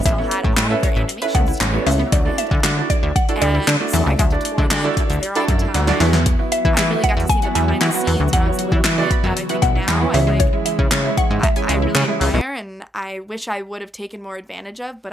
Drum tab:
HH |x-x-x-x-xxx-x-o-|x-x-x-x-xxx-x-o-|x-x-x-xxxxx-x-o-|x-x-x-x-xxx-x-o-|
CP |----x-------x---|----x-------x---|----x-----------|----x-------x---|
SD |----o-------o---|----o-------o---|----o-------oooo|----o-------o---|
BD |o--o--o---o-----|o--o--o-o-------|o--o--o---o-----|o--o--o-o-------|

HH |x-x-x-x-xxx-x-o-|x-x-x-x-xxx-x-o-|
CP |----x-------x---|----x-------x---|
SD |----o-------o---|----o-------o---|
BD |o--o--o---o-----|o--o--o-o-------|